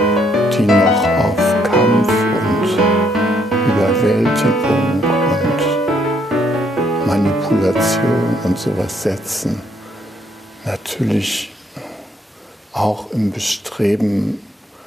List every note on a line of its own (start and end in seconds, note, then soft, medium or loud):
0.00 0.21 G#2 medium
0.00 0.67 G#3 medium
0.00 0.16 B4 medium
0.16 0.33 C#5 medium
0.34 0.56 B2 medium
0.34 0.56 D5 medium
0.69 0.90 G#2 medium
0.69 1.37 B3 medium
0.69 0.86 E5 loud
0.86 1.03 F#5 medium
1.03 1.25 E2 medium
1.03 1.25 E5 medium
1.38 1.60 F#2 medium
1.38 1.55 A3 medium
1.38 1.60 D5 loud
1.55 1.73 G#3 medium
1.73 1.95 G#2 medium
1.73 1.90 F#3 medium
1.73 1.95 B4 loud
1.91 2.08 G#3 medium
2.08 2.77 A2 medium
2.08 2.30 A3 medium
2.08 2.77 A4 medium
2.44 2.61 G#3 medium
2.61 2.78 F#3 medium
2.78 3.00 F#2 medium
2.78 3.01 G#3 loud
2.78 4.21 B4 medium
3.15 3.37 G#2 medium
3.15 3.37 A3 medium
3.51 4.23 A2 medium
3.51 3.69 B3 medium
3.69 3.87 C#4 medium
3.88 4.11 B3 medium
4.25 4.49 D3 medium
4.25 4.44 A3 medium
4.25 5.01 A4 medium
4.44 4.63 B3 medium
4.64 4.88 C#3 medium
4.64 4.88 C#4 loud
5.03 5.29 E3 medium
5.03 5.28 B3 medium
5.03 5.12 B4 medium
5.12 5.22 C#5 medium
5.22 5.31 B4 medium
5.31 5.41 C#5 medium
5.41 5.71 D3 medium
5.41 5.65 C#4 medium
5.41 5.50 B4 medium
5.50 5.60 C#5 medium
5.60 5.86 B4 medium
5.66 5.86 D4 medium
5.88 6.15 C#3 medium
5.88 6.15 E4 medium
5.88 5.96 A4 medium
5.96 6.04 G#4 medium
6.04 6.75 A4 medium
6.31 6.59 B2 medium
6.31 6.53 D4 medium
6.54 6.76 C#4 medium
6.77 7.07 E3 medium
6.77 7.00 B3 medium
6.77 7.72 G#4 medium
7.00 7.24 C#4 medium
7.25 7.56 D3 medium
7.25 7.49 D4 medium
7.50 7.74 E4 medium
7.75 11.05 A2 medium
7.75 11.08 E3 medium
7.75 11.08 A3 medium
7.75 11.05 E4 medium
7.75 11.05 C#5 medium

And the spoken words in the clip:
die noch auf Kampf und Überwältigung und Manipulation und sowas setzen. Natürlich auch im Bestreben,